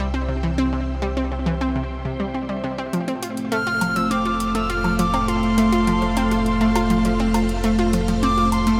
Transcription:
Already playing: C2 C4 C5 E5 G5
0.14 C4
0.29 C3
0.43 E3
0.58 C4
0.73 C3
1.02 G3
1.17 C4
1.32 C3
1.46 E3
1.61 C4
1.76 C3
2.05 C3
2.20 G3
2.34 C4
2.49 G3
2.64 C3
2.78 C4
2.93 F1 F3 A3, closed hi-hat
3.08 C4, closed hi-hat
3.22 F4, closed hi-hat
3.37 C5, closed hi-hat
3.52 A3 F6, closed hi-hat
3.56 F5
3.67 F4, closed hi-hat
3.81 F3, closed hi-hat, low woodblock
3.96 F3 E6, closed hi-hat
4.11 C4 D6, closed hi-hat
4.25 F4, closed hi-hat
4.40 closed hi-hat
4.55 A3 E6, closed hi-hat
4.70 F4 F6, closed hi-hat
4.84 F3, closed hi-hat, low woodblock
4.99 F3 D6, closed hi-hat
5.14 C4, closed hi-hat, low woodblock
5.28 F4 C6, closed hi-hat
5.43 closed hi-hat
5.58 A3, closed hi-hat
5.72 F4, closed hi-hat
5.87 F3, closed hi-hat
6.02 F3, closed hi-hat
6.17 C4, closed hi-hat, low woodblock
6.31 F4, closed hi-hat
6.46 C6, closed hi-hat
6.61 A3, closed hi-hat
6.76 F4, closed hi-hat, low woodblock
6.90 F3, closed hi-hat
7.05 F3, closed hi-hat
7.20 C4, closed hi-hat
7.34 F4, closed hi-hat, low woodblock
7.49 closed hi-hat
7.64 A3, closed hi-hat
7.79 F4, closed hi-hat
7.93 F3, closed hi-hat
8.08 F3, closed hi-hat
8.23 C4 D6, closed hi-hat
8.38 F4, closed hi-hat
8.52 C6, closed hi-hat, low woodblock
8.67 A3, closed hi-hat
8.74 C6

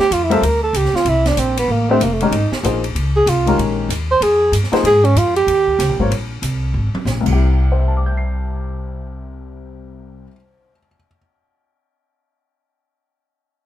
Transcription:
0.00 G4
0.11 F2 F4, hi-hat pedal, ride
0.24 E4
0.30 G3 C4 F4 A4 A#4 E5, ride
0.42 D2 A#4, ride
0.63 A4
0.73 C#2 G4, hi-hat pedal, ride
0.85 snare
0.93 F4, muted upright bass stroke, snare
1.05 C2 E4, ride
1.26 D4, snare, ride
1.37 A#1 C4, hi-hat pedal, ride
1.57 B3, ride
1.68 A1 A#3
1.89 A3 C4 D4 G4 C5 E5
2.00 F1 A#3, hi-hat pedal, ride
2.13 A3
2.21 D#3 G#3 C#4 D#4 G4 A#4, ride
2.31 G#1, ride
2.51 muted upright bass stroke, snare
2.63 A#1 F3 A#3 D#4 G#4 C5, hi-hat pedal, ride
2.84 ride
2.95 C#2, ride
3.16 G#4
3.26 C2 F4, hi-hat pedal, ride
3.46 D#3 G#3 C#4 G4 A#4, ride
3.58 A#1, ride
3.89 D#2, hi-hat pedal, ride
4.11 C5
4.21 F2 G#4, ride
4.52 G2, hi-hat pedal, ride
4.64 snare
4.72 F3 A#3 D#4 G#4 C5, muted upright bass stroke, snare, ride
4.83 G#2 G#4, ride
5.05 C#4, ride
5.15 F2 F4, hi-hat pedal, ride
5.36 G4, ride
5.47 D#2, ride
5.68 kick
5.79 C#2, snare, hi-hat pedal, ride
5.89 A#1
5.99 G#1 G3 C4 F4 A#4 C#5, kick
6.10 A#1, ride
6.42 C2, hi-hat pedal, ride
6.74 G#1
6.94 muted upright bass stroke, mid tom
7.05 A#1, snare, hi-hat pedal
7.21 C2 C3
7.26 C2 G3, kick, crash
7.30 E4 G4
7.72 C5
7.79 E5
7.88 A5
7.97 D6
8.06 G6
8.17 C7

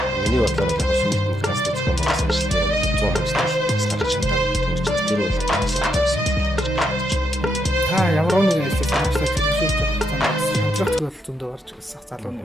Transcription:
Already playing: C2 C3 D#3 G3 D#4 C5
0.26 C2, closed hi-hat
0.47 closed hi-hat
0.58 B4, cross-stick
0.69 closed hi-hat
0.79 C2 C5, closed hi-hat
1.01 G3
1.12 G2, closed hi-hat
1.44 D5, cross-stick, closed hi-hat
1.55 C3
1.65 closed hi-hat
1.71 G2
1.76 C5
1.87 C2
1.97 B4, closed hi-hat
2.03 closed hi-hat
2.08 clap, closed hi-hat
2.14 closed hi-hat
2.19 C2, closed hi-hat
2.30 C5, cross-stick
2.41 closed hi-hat
2.51 G#1 G#3 D5, closed hi-hat
2.73 D#5
2.83 G#1, closed hi-hat
2.94 G#1
3.15 C5, cross-stick, closed hi-hat
3.37 D#3, clap
3.69 G#2, closed hi-hat
3.90 closed hi-hat
4.01 B1 B4, cross-stick
4.12 G#2, closed hi-hat
4.22 F1 F3 G#3 C5, closed hi-hat
4.55 F1, closed hi-hat
4.87 C2 D5, cross-stick, closed hi-hat
5.08 closed hi-hat
5.19 C5
5.30 F1
5.40 B4, closed hi-hat
5.48 G#2, clap, closed hi-hat
5.55 closed hi-hat
5.62 F1, closed hi-hat
5.69 C5, closed hi-hat, open hi-hat
5.76 closed hi-hat
5.83 clap, closed hi-hat
5.94 C2 D#3 G3 D5, closed hi-hat
6.15 C3 D#5
6.26 C2, closed hi-hat
6.37 C2
6.58 C5, cross-stick, closed hi-hat
6.80 clap
7.12 C2, closed hi-hat
7.33 closed hi-hat
7.43 B4, cross-stick
7.55 closed hi-hat
7.65 C2 C5, closed hi-hat
7.87 G3
7.98 G2, closed hi-hat
8.30 D5, cross-stick, closed hi-hat
8.40 C3
8.51 closed hi-hat
8.56 G2
8.61 C5
8.73 C2
8.83 B4, closed hi-hat
8.89 closed hi-hat
8.94 clap, closed hi-hat
8.99 closed hi-hat
9.04 C2, closed hi-hat
9.15 C5, cross-stick
9.26 closed hi-hat
9.37 G#1 C3 G#3 D#4 D5, closed hi-hat
9.58 D#5
9.69 G#1, closed hi-hat
9.80 G#1
10.01 C5, cross-stick, closed hi-hat
10.22 D#3, clap
10.55 G#2, closed hi-hat
10.76 closed hi-hat
10.87 B1 B4, cross-stick

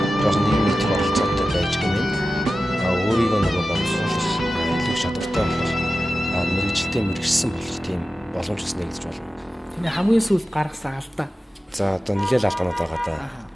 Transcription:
Already playing: G3 A3 D4 G4 B4 D5
0.03 mid tom, low conga
0.19 D2, mid tom
0.36 mid tom
0.52 G3 A3 D4 G4 B4 D5, kick, high conga, low conga
0.67 B1, snare, low conga
0.84 A3 D4 G4 B4, mid tom
1.00 floor tom, low conga
1.16 G1 D4 G4 B4, snare
1.32 kick
1.48 E1 E3 G5, kick, closed hi-hat
1.54 F#5
1.63 G5
1.81 G3 F#5, closed hi-hat
2.12 D2 F#4, closed hi-hat
2.45 B1 B3 E5, kick, snare, closed hi-hat
2.77 B1 F#4, closed hi-hat
3.10 E1 B3, closed hi-hat
3.17 D5
3.42 G1 E3 D5, kick, closed hi-hat
3.74 A1 G3 C5, closed hi-hat
4.08 F#4, closed hi-hat
4.22 B4
4.39 B3 B4, kick
4.55 E2
4.71 F#4, mid tom
4.89 snare
5.03 B3, floor tom
5.20 snare
5.34 E1 E3 G3 B3 F#4 E5, kick, crash

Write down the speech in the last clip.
жоохон нийгмийн итвэх оролцоотой байж гэмээр а өөрийгөө нөгөө боловсруулах илүү чадвартай болох мэрэгжилтэй мэрэгжсэн болох тийм боломж бас нэгдэж болно. Тэний хамгийн сүүлд гаргасан алдаа. За одоо нэлээд алдаанууд байгаа да.